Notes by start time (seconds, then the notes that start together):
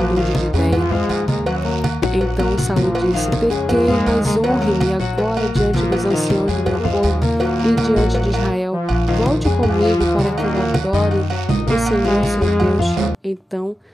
Already playing: A#1 F3 A#3 F4 A#5
0.17 D#3 F3 D#4 F4 F5, high conga, low agogo
0.35 cowbell, high conga, short guiro
0.53 F2 C#3 G#3 C#4 G#4 G#5, high conga, low agogo, short guiro
0.72 F3 F4, cowbell, high conga, low conga, low agogo, long guiro
0.90 G#2 F3 G#3 F4 F5, high conga, low conga
1.09 D#2, cowbell, high conga, low agogo, short guiro
1.28 G#2 G#3 A#3 A#4 A#5, cowbell, high conga, short guiro
1.46 F#2 F#3 F#4 F#5, cowbell, high conga, low agogo, long guiro
1.64 A#3 A#4 A#5, high conga, low agogo
1.84 cowbell, high conga, low agogo, short guiro
2.02 A#1 F#3 F#4 F#5, high bongo, high conga, short guiro
2.21 cowbell, high conga, low agogo, long guiro
2.39 A#3 A#4 A#5, low bongo, high conga, low agogo
2.57 A#1 F#4 F#5 F#6, cowbell, high conga, short guiro
2.76 F3 A#3 F4 A#4 A#5, cowbell, low bongo, high conga, low agogo, short guiro
2.95 cowbell, high conga, low agogo, long guiro
3.13 D#3 F3 D#4 F4 F5, high conga, low agogo
3.32 cowbell, high conga, short guiro
3.50 F2 C#3 G#3 C#4 G#4 G#5, high conga, low agogo, short guiro
3.69 F3 F4, cowbell, high conga, low conga, low agogo, long guiro
3.87 G#2 F3 G#3 F4 F5, high conga, low conga
4.06 D#2, cowbell, high conga, low agogo, short guiro
4.25 G#2 G#3 A#3 A#4 A#5, cowbell, high conga, short guiro
4.43 F#2 F#3 F#4 F#5, cowbell, low agogo, long guiro
4.62 A#3 A#4 A#5, high conga, low agogo
4.80 cowbell, high conga, low agogo, short guiro
4.99 A#1 F#3 F#4 F#5, high conga, short guiro
5.18 cowbell, high conga, low agogo, long guiro
5.36 A#3 A#4 A#5, high conga, low agogo
5.55 A#1 F#4 F#5 F#6, cowbell, high conga, short guiro
5.73 F3 A#3 F4 A#4 A#5, cowbell, high conga, low agogo, short guiro
5.92 cowbell, high conga, low agogo, long guiro
6.10 D#3 F3 D#4 F4 F5, high conga, low agogo
6.29 cowbell, high conga, short guiro
6.48 F2 C#3 G#3 C#4 G#4 G#5, high conga, low agogo, short guiro
6.66 F3 F4, cowbell, high conga, low conga, low agogo, long guiro
6.79 A#3
6.83 G#2 F3 G#3 F4 F5, high conga, low conga
7.03 D#2, cowbell, high conga, low agogo, short guiro
7.22 A#2 A#3 A#4 A#5, cowbell, high conga, short guiro
7.40 F#3 F#4 F#5, cowbell, high conga, low agogo, long guiro
7.59 A#3 A#4 A#5, high conga, low agogo
7.77 cowbell, high conga, low agogo, short guiro
7.96 A#1 F#3 F#4 F#5, high conga, short guiro
8.14 cowbell, high conga, low agogo, long guiro
8.33 A#3 A#4 A#5, high conga, low agogo
8.71 F3 F4
8.89 A#1, high conga, low agogo, long guiro
9.08 D#3 F3 D#4 F4 F5, high conga, low agogo
9.26 high conga, short guiro
9.44 F2 C#3 G#3 C#4 G#4 G#5, high conga, low agogo, short guiro
9.63 F3 F4, high conga, low conga, low agogo, long guiro
9.81 F3 F4 F5, high conga
10.00 D#2, high conga, low agogo, short guiro
10.19 G#2 F#3 G#3 F#4 F#5, high conga, short guiro
10.37 A#2 D#3 A#3 D#4 D#5, high conga, low agogo, long guiro
10.56 F#3 F#4 F#5, high conga, low agogo
10.74 high conga, low agogo, short guiro
10.93 F#2 D#3 D#4 D#5, high conga, short guiro
11.11 high conga, low agogo, long guiro
11.30 F#3 F#4 F#5, high conga, low agogo
11.49 A#1 D#4 D#5 D#6, high conga, low timbale, short guiro
11.67 A#2 A#3 A#4 A#5, high conga, low agogo, short guiro
11.86 low agogo, long guiro
12.04 G#2 F3 G#3 F4 F5, high conga, low agogo
12.23 high conga, short guiro
12.41 F2 G#2 G#3 G#4 G#5, high conga, low agogo, short guiro
12.60 high conga, low conga, low agogo, long guiro
12.79 F3 F4 F5, high conga, low conga
12.97 D#2 C#3 C#4, high conga, low timbale, low agogo, short guiro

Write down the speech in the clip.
mude de ideia. Então Saul disse: Pequei, mas honre-me agora diante dos anciãos do meu povo e diante de Israel. Volte comigo para que eu adore o Senhor seu Deus. Então